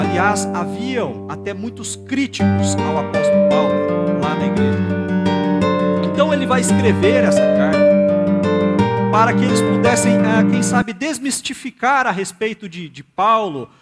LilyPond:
\new Staff \with { instrumentName = "Nylon-string guitar" } { \time 6/8 \key g \major \tempo 4. = 56 << { g'2~ g'8 r8 | \key g \minor <d' g'>8 <g' bes'>8 <bes' d''>8 <a' c''>4 <g' bes'>8 | <fis' a'>4 <g' bes'>8 <a' c''>4. | <g' bes'>8 <bes' d''>8 <c'' ees''>8 <bes' d''>4 <a' c''>8 |
<g' bes'>4 <a' c''>8 <bes' d''>4. | } \\ { <g, g b>2. | g,16 g16 bes16 g16 d16 g16 bes16 g16 f16 g16 bes16 g16 | g,16 fis16 d'16 fis16 d16 fis16 d'16 fis16 ees16 fis16 d'16 fis16 | g,16 g16 d'16 g16 d16 g16 d'16 g16 f16 g16 d'16 g16 |
bes,16 g16 d'16 g16 bes16 g16 d'16 g16 f16 g16 d'16 g16 | } >> }